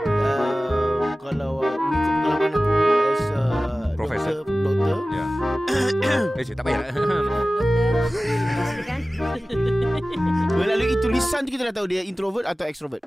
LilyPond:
<<
  \new Staff \with { instrumentName = "Clarinet" } { \time 2/4 \key gis \minor \tempo 4 = 95 gis'8 fis'8 gis'8. r16 | r8 g'16 e'16 dis'8. g'16 | gis'4. r8 | \key ees \major r4 g'8. f'16 |
ees'8 f'8 g'8 c''8 | r4 aes'8 aes'8 | bes'8 bes'8 d'4 | r4 g'8. f'16 |
ees'8 g'8 a'8 f'8 | }
  \new Staff \with { instrumentName = "Accordion" } { \time 2/4 \key gis \minor r8 <b dis' gis'>8 r8 <b dis' gis'>8 | r8 <ais dis' g'>8 r8 <ais dis' g'>8 | r8 <b dis' gis'>8 r8 <ais d' eis'>8 | \key ees \major r8 <bes ees' g'>8 r8 <bes ees' g'>8 |
r8 <c' ees' g'>8 r8 <c' ees' g'>8 | r8 <c' ees' aes'>8 r8 <c' ees' aes'>8 | r8 <bes ees' f'>8 r8 <bes d' f'>8 | r8 <bes ees' g'>8 r8 <bes ees' g'>8 |
r8 <a c' f'>8 r8 <a c' f'>8 | }
  \new Staff \with { instrumentName = "Trumpet" } { \time 2/4 \key gis \minor dis'8 dis'8 dis'8. r16 | r8 dis'16 cis'16 ais8. dis'16 | dis'4. r8 | \key ees \major r2 |
r2 | r2 | r2 | r2 |
r2 | }
  \new Staff \with { instrumentName = "Upright bass" } { \clef bass \time 2/4 \key gis \minor gis,,8 r8 dis,4 | dis,8 r8 dis,4 | gis,,8 r8 gis,,16 ais,,16 bis,,16 d,16 | \key ees \major ees,4 g,4 |
c,4 g,4 | c,4 c,4 | bes,,4 bes,,4 | ees,4 bes,,4 |
f,4 c,4 | }
>>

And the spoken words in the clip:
uh, kalau uh, mengikut pengalaman aku as uh, Profesor. doktor doktor Ya. eh, cik, tak payah lah. Doktor Silakan melalui tulisan tu kita dah tahu dia introvert atau extrovert.